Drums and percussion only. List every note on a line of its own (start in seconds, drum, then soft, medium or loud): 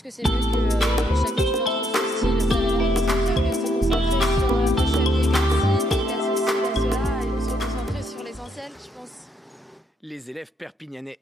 0.25 kick loud
0.25 shaker medium
0.42 shaker soft
0.53 high bongo medium
0.70 shaker medium
0.82 clap loud
0.82 claves medium
0.82 shaker medium
0.98 high bongo medium
0.98 shaker soft
1.27 shaker medium
1.38 kick medium
1.38 shaker medium
1.54 high bongo medium
1.54 shaker soft
1.67 claves medium
1.83 shaker medium
1.94 clap loud
1.94 high bongo medium
1.94 shaker soft
2.12 shaker soft
2.40 shaker medium
2.51 kick loud
2.51 high bongo soft
2.51 claves medium
2.51 shaker medium
2.69 shaker soft
2.96 high bongo medium
2.96 shaker medium
3.08 clap loud
3.08 shaker medium
3.26 shaker soft
3.36 kick loud
3.36 claves medium
3.52 high bongo soft
3.52 shaker medium
3.66 shaker medium
3.82 shaker soft
3.93 high bongo medium
4.11 shaker medium
4.22 clap loud
4.22 claves medium
4.22 shaker medium
4.37 kick loud
4.37 shaker soft
4.49 high bongo medium
4.67 shaker medium
4.78 kick loud
4.78 shaker medium
4.94 high bongo medium
4.94 shaker soft
5.06 claves medium
5.23 shaker medium
5.34 clap loud
5.34 shaker medium
5.51 high bongo medium
5.51 shaker soft
5.80 shaker medium
5.91 kick loud
5.91 high bongo medium
5.91 claves medium
5.91 shaker medium
6.08 shaker soft
6.37 shaker medium
6.48 clap medium
6.48 high bongo soft
6.48 shaker medium
6.65 shaker soft
6.76 claves medium
6.92 high bongo medium
6.92 shaker medium
7.04 kick loud
7.04 shaker medium
7.21 shaker soft
7.48 high bongo soft
7.48 shaker medium
7.61 clap medium
7.61 claves medium
7.61 shaker medium
7.78 shaker soft
7.88 kick loud
7.88 high bongo medium
8.06 shaker medium
8.18 shaker medium
8.35 shaker soft
8.45 high bongo medium
8.45 claves medium
8.63 shaker medium
8.74 clap medium
8.74 shaker medium
8.90 kick loud
8.90 high bongo medium
8.90 shaker soft
9.19 shaker medium